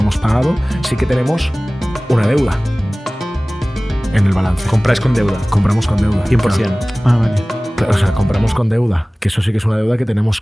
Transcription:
0.00 steel-string acoustic guitar C3, kick
0.14 steel-string acoustic guitar D4, cabasa
0.28 upright bass D2, steel-string acoustic guitar C3, cabasa
0.42 steel-string acoustic guitar F3, cabasa
0.56 upright bass C2, steel-string acoustic guitar C3
0.70 steel-string acoustic guitar F3, mid tom, cabasa
0.84 steel-string acoustic guitar C3, snare, cabasa
0.98 upright bass D2, steel-string acoustic guitar A3, kick, cabasa
1.12 steel-string acoustic guitar C3
1.26 steel-string acoustic guitar C4, cabasa
1.39 upright bass D2, steel-string acoustic guitar C3, cabasa
1.54 upright bass C2, steel-string acoustic guitar D4, cabasa
1.68 steel-string acoustic guitar C3
1.81 upright bass D2, steel-string acoustic guitar F3, kick, mid tom, cabasa
1.95 steel-string acoustic guitar C3, snare, cabasa
2.10 steel-string acoustic guitar F3, cabasa
2.23 steel-string acoustic guitar C3, snare
2.37 steel-string acoustic guitar A3, kick, cabasa
2.51 upright bass A1, steel-string acoustic guitar C3, cabasa
2.65 steel-string acoustic guitar C4, cabasa
2.78 upright bass G2, steel-string acoustic guitar C3, mid tom
2.93 steel-string acoustic guitar D4, cabasa
3.06 steel-string acoustic guitar C3, snare, cabasa
3.21 steel-string acoustic guitar F3, cabasa
3.34 upright bass D2, steel-string acoustic guitar C3
3.48 steel-string acoustic guitar F3, cabasa
3.62 upright bass A1, steel-string acoustic guitar C3, kick, cabasa
3.76 upright bass G1, steel-string acoustic guitar A3, cabasa
3.90 steel-string acoustic guitar C3, kick
4.03 upright bass A1, steel-string acoustic guitar C4, mid tom, cabasa
4.18 steel-string acoustic guitar C3, cabasa
4.32 steel-string acoustic guitar E4, cabasa
4.45 steel-string acoustic guitar C3, kick
4.59 steel-string acoustic guitar G3, cabasa
4.62 cabasa
4.64 cabasa
4.67 cabasa
4.69 cabasa
4.72 upright bass A1, steel-string acoustic guitar C3, cabasa
4.74 cabasa
4.87 steel-string acoustic guitar G3, cabasa
5.01 upright bass G1, steel-string acoustic guitar C3
5.15 steel-string acoustic guitar A3, mid tom, cabasa
5.28 steel-string acoustic guitar C3, snare, cabasa
5.34 cabasa
5.39 upright bass A1, steel-string acoustic guitar C4, kick, cabasa
5.43 cabasa
5.48 cabasa
5.52 cabasa
5.56 steel-string acoustic guitar C3
5.70 steel-string acoustic guitar E4, cabasa
5.84 upright bass E2, steel-string acoustic guitar B2, cabasa
5.97 upright bass D2, steel-string acoustic guitar E3, cabasa
6.12 steel-string acoustic guitar B2
6.25 upright bass E2, steel-string acoustic guitar E3, kick, mid tom, cabasa
6.39 steel-string acoustic guitar B2, snare, cabasa
6.53 steel-string acoustic guitar G3, cabasa
6.67 steel-string acoustic guitar B2, snare
6.81 steel-string acoustic guitar B3, kick, cabasa
6.94 upright bass B1, steel-string acoustic guitar B2, cabasa
7.09 steel-string acoustic guitar D4, cabasa
7.22 upright bass A2, steel-string acoustic guitar B2, mid tom
7.37 steel-string acoustic guitar E3, cabasa
7.50 steel-string acoustic guitar B2, snare, cabasa
7.64 steel-string acoustic guitar E3, cabasa
7.78 upright bass A2, steel-string acoustic guitar B2
7.92 steel-string acoustic guitar G3, cabasa
8.06 upright bass D2, steel-string acoustic guitar C3, celesta E5, kick, cabasa
8.19 upright bass C2, steel-string acoustic guitar C3, cabasa
8.34 steel-string acoustic guitar C3, kick
8.47 upright bass D2, steel-string acoustic guitar A3, celesta A5, mid tom, cabasa

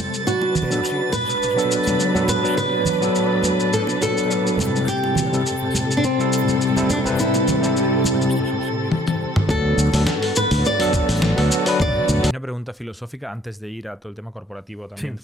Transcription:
Already playing: string section C3 G3 C4 A4, synth texture A6
0.14 shaker
0.27 string section F#3 D4 B4, nylon-string guitar F#4, shaker
0.42 high bongo
0.55 low conga, shaker
0.70 tine electric piano F#3 B3 D4 A4, shaker
0.85 shaker
1.12 nylon-string guitar B4, high conga, shaker
1.30 shaker
1.43 shaker
1.56 tine electric piano F#3 B3 D4 A4, shaker
1.72 shaker
1.87 high conga, shaker
2.00 shaker
2.14 tine electric piano F#3 B3 D4 A4, high conga, shaker
2.28 nylon-string guitar B4, high conga, shaker
2.43 tine electric piano F#3 B3 D4 B4, shaker
2.57 nylon-string guitar B4, shaker
2.85 low conga, shaker
3.00 tine electric piano F#3 B3 D4, shaker
3.04 tine electric piano A4
3.15 shaker
3.43 high conga, shaker
3.60 shaker
3.73 nylon-string guitar A4, shaker
3.87 high bongo, shaker
4.01 tine electric piano F#3 B3 D4 A4, nylon-string guitar A4, shaker
4.18 shaker
4.31 shaker
4.47 shaker
4.57 tine electric piano C3 G3 C4 E4, high conga, shaker
4.62 tine electric piano A4
4.76 shaker
4.88 string section C3 G3 C4 A4, nylon-string guitar G4, shaker
5.04 high bongo
5.15 low conga, shaker
5.32 tine electric piano C3 G3 C4 E4 A4, shaker
5.46 shaker
5.74 high conga, shaker
5.91 shaker
5.97 nylon-string guitar D4
6.04 nylon-string guitar C4, shaker
6.18 tine electric piano C3 G3 C4 E4 A4, shaker
6.33 shaker
6.48 high conga, shaker
6.61 shaker
6.76 tine electric piano C3 G3 C4 E4 A4, high conga, shaker
6.90 nylon-string guitar D4, high conga, shaker
7.04 tine electric piano C3 G3 C4 E4 B4, shaker
7.19 nylon-string guitar E4, shaker
7.34 high bongo, shaker
7.48 low conga, shaker
7.60 tine electric piano C3 G3 C4 E4, shaker
7.65 tine electric piano A4
7.77 shaker
8.04 high conga, shaker
8.21 shaker
8.92 high tom
9.08 high tom
9.36 mid tom
9.48 fretless electric bass D2, string section D3 B3 F#4, tine electric piano F#3 B3 D4 A4, nylon-string guitar A4, synth texture A6, kick, shaker
9.77 fretless electric bass D2, shaker
9.93 fretless electric bass D2, tine electric piano F#3 B3 D4 A4, open hi-hat, shaker
10.07 snare, shaker
10.23 open hi-hat
10.36 nylon-string guitar B4, shaker
10.51 fretless electric bass D2, open hi-hat, shaker
10.65 nylon-string guitar D5, shaker
10.79 tine electric piano F#3 B3 D4 A4, open hi-hat
10.93 kick, shaker
11.09 fretless electric bass A1, open hi-hat, shaker
11.22 snare, shaker
11.36 fretless electric bass D2, tine electric piano F#3 B3 D4 A4, open hi-hat
11.52 shaker
11.66 tine electric piano F#3 B3 D4 B4, open hi-hat, shaker
11.80 nylon-string guitar D5, kick, shaker
12.09 fretless electric bass D2, shaker
12.23 fretless electric bass D2, tine electric piano F#3 B3 D4, open hi-hat, shaker
12.27 tine electric piano A4

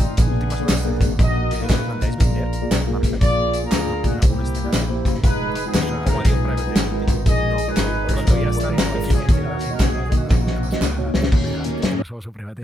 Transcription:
Already playing: horn section C4 D#4
0.00 tine electric piano A3 D#4 F4 D5, horn section F4
0.17 fingered electric bass A#1, tine electric piano A#2 A#3 D4 G#4 B4, horn section B3 D4 G#4, kick, closed hi-hat, tambourine
0.50 closed hi-hat, tambourine
0.60 tine electric piano A#3 D4 G#4 D5
0.68 fingered electric bass B1, snare, clap, closed hi-hat, tambourine
0.84 tine electric piano A#3 D4 G#4 A#4
1.01 fingered electric bass G#1, kick, snare, closed hi-hat, tambourine
1.19 fingered electric bass A#1, tine electric piano A#2 A#3 D#4 F#4 D#5, horn section F#4 A#4 D#5, kick, closed hi-hat, tambourine
1.51 closed hi-hat, tambourine
1.61 tine electric piano A#3 D#4 F#4 F5, horn section D#4 F#4 B4
1.69 fingered electric bass A#2, kick, snare, clap, closed hi-hat, tambourine
2.01 tine electric piano A#3 D#4 F#4 D#5, horn section D4 F4, kick, closed hi-hat, tambourine
2.05 horn section A#4
2.20 fingered electric bass A#1, tine electric piano A#2 A#3 F4 G#4 D5, kick, closed hi-hat, tambourine
2.53 closed hi-hat, tambourine
2.62 tine electric piano A#3 F4 G#4 D5
2.70 fingered electric bass B1, snare, clap, closed hi-hat, tambourine
2.87 tine electric piano A#3 F4 G#4 A#4
3.03 fingered electric bass G#1, kick, snare, closed hi-hat, tambourine
3.13 snare
3.21 fingered electric bass A#1, tine electric piano A#3 F4 G#4 A#4, horn section F4 G#4 D5, kick, closed hi-hat, tambourine
3.54 closed hi-hat, tambourine
3.63 tine electric piano A#3 F4 G#4 A#4, horn section D4 F4 A#4
3.71 fingered electric bass D2, snare, clap, closed hi-hat, tambourine
4.04 tine electric piano A#3 F4 G#4 D5, horn section F#4, kick, closed hi-hat, tambourine
4.22 fingered electric bass C2, tine electric piano C3 A#3 E4 G4 C5, horn section A#3 E4 G4, kick, closed hi-hat, tambourine
4.54 closed hi-hat, tambourine
4.64 tine electric piano A#3 E4 G4 D5
4.73 fingered electric bass A#1, snare, clap, closed hi-hat, tambourine
4.89 tine electric piano A#3 E4 G4 C5
5.05 fingered electric bass F#1, kick, snare, closed hi-hat, tambourine
5.15 snare
5.23 fingered electric bass F1, tine electric piano G#3 D#4 F4 B4, horn section D#4 G#4 B4, kick, closed hi-hat, tambourine
5.55 closed hi-hat, tambourine
5.65 tine electric piano G#3 D#4 F4 B4, horn section B3 D#4 G#4
5.74 fingered electric bass D#2, snare, clap, closed hi-hat, tambourine
6.06 tine electric piano G#3 D#4 F4 G#4, horn section A#4, kick, closed hi-hat, tambourine
6.25 fingered electric bass B1, tine electric piano G#3 D#4 F4 B4, horn section B3 D#4 G#4, kick, closed hi-hat, tambourine
6.57 closed hi-hat, tambourine
6.67 tine electric piano G#3 D#4 F4 B4
6.75 fingered electric bass G#1, snare, clap, closed hi-hat, tambourine
6.91 tine electric piano G#3 D#4 F4 A#4
7.07 fingered electric bass G#1, kick, snare, closed hi-hat, tambourine
7.26 fingered electric bass A#1, tine electric piano A#2 G#3 D#4 F4 A#4, horn section G#4 D#5, kick, closed hi-hat, tambourine
7.58 closed hi-hat, tambourine
7.68 tine electric piano G#3 D#4 F4 A#4, horn section D#4 G#4 B4
7.76 fingered electric bass G#1, snare, clap, closed hi-hat, tambourine
8.09 tine electric piano G#3 D#4 F4 A#4, horn section A#4, kick, closed hi-hat, tambourine
8.27 fingered electric bass A#1, tine electric piano A#2 G#3 D4 F4 A#4, horn section F4 G#4 D5, kick, closed hi-hat, tambourine
8.60 closed hi-hat, tambourine
8.69 tine electric piano G#3 D4 F4 G#4, horn section D4 F4 A#4
8.78 fingered electric bass G#1, snare, clap, closed hi-hat, tambourine
8.94 tine electric piano G#3 D4 F4 G#4
9.10 horn section G#4, kick, snare, closed hi-hat, tambourine
9.19 snare
9.29 fingered electric bass D#2, tine electric piano D#3 A#3 D#4 F#4 C#5, horn section F#4 A#4 C#5, kick, closed hi-hat, tambourine
9.61 closed hi-hat, tambourine
9.70 tine electric piano A#3 D#4 F#4 D#5, horn section A#4
9.79 fingered electric bass B1, horn section G#4, kick, snare, clap, closed hi-hat, tambourine
10.12 tine electric piano A#3 D#4 F#4 D#5, horn section A#3 C#4 F#4, kick, closed hi-hat, tambourine
10.30 fingered electric bass A#1, tine electric piano A#3 D#4 F#4 D#5, kick, snare, tambourine
10.47 snare
10.63 tambourine
10.72 tine electric piano A#3 D#4 F#4 D#5, snare
10.81 fingered electric bass C#2, snare, clap, tambourine
10.98 tine electric piano A#3 D#4 F#4 C#5
11.14 fingered electric bass C#2, snare, tambourine
11.23 snare
11.32 fingered electric bass D#2, string section D#3 F#3 A#3 C#4, tine electric piano D#3 A#3 D#4 F#4 C#5, kick, crash
11.64 tine electric piano A#3 D#4 F#4 A#4, closed hi-hat
11.82 fingered electric bass F#2, snare, closed hi-hat
11.99 tine electric piano A#3 D#4 F#4 C#5

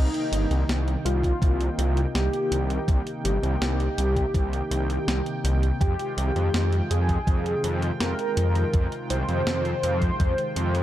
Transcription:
Already playing: analog synth pad C3 D#3 A#3 D#4 G5, analog synth lead D#4
0.14 closed hi-hat
0.32 detuned saw bass G1, closed hi-hat
0.50 detuned saw bass C2, closed hi-hat
0.69 detuned saw bass C2, snare, closed hi-hat
0.88 closed hi-hat
1.05 detuned saw bass C2, analog synth lead F4, closed hi-hat
1.24 kick, closed hi-hat
1.42 detuned saw bass C2, kick, closed hi-hat
1.61 closed hi-hat
1.78 detuned saw bass C2, closed hi-hat
1.97 closed hi-hat
2.15 detuned saw bass C2, analog synth lead G4, snare, closed hi-hat
2.33 closed hi-hat
2.51 detuned saw bass C2, closed hi-hat
2.70 closed hi-hat
2.88 detuned saw bass C2, kick, closed hi-hat
3.07 closed hi-hat
3.24 detuned saw bass G1, analog synth lead G4, closed hi-hat
3.43 detuned saw bass C2, closed hi-hat
3.61 detuned saw bass C2, snare, closed hi-hat
3.80 closed hi-hat
3.98 detuned saw bass C2, closed hi-hat
4.16 kick, closed hi-hat
4.34 detuned saw bass C2, kick, closed hi-hat
4.53 closed hi-hat
4.71 detuned saw bass C2, closed hi-hat
4.90 closed hi-hat
5.08 detuned saw bass C2, snare, closed hi-hat
5.26 closed hi-hat
5.44 detuned saw bass C2, closed hi-hat
5.63 closed hi-hat
5.81 detuned saw bass F2, analog synth pad G#3 F4, analog synth lead G4, kick, closed hi-hat
5.99 closed hi-hat
6.17 detuned saw bass C2, closed hi-hat
6.36 detuned saw bass F2, closed hi-hat
6.54 detuned saw bass F2, snare, closed hi-hat
6.73 closed hi-hat
6.91 detuned saw bass F2, analog synth lead G#4, closed hi-hat
7.09 kick, closed hi-hat
7.27 detuned saw bass F2, kick, closed hi-hat
7.46 closed hi-hat
7.64 detuned saw bass F2, closed hi-hat
7.82 closed hi-hat
8.00 detuned saw bass F2, analog synth lead A#4, snare, closed hi-hat
8.19 closed hi-hat
8.37 detuned saw bass F2, closed hi-hat
8.55 closed hi-hat
8.74 detuned saw bass F2, kick, closed hi-hat
8.92 closed hi-hat
9.10 detuned saw bass C2, analog synth lead C5, closed hi-hat
9.28 detuned saw bass F2, closed hi-hat
9.47 detuned saw bass F2, snare, closed hi-hat
9.65 closed hi-hat
9.83 detuned saw bass F2, closed hi-hat
10.02 kick, closed hi-hat
10.20 detuned saw bass F2, kick, closed hi-hat
10.38 closed hi-hat
10.56 detuned saw bass F2, closed hi-hat
10.75 closed hi-hat

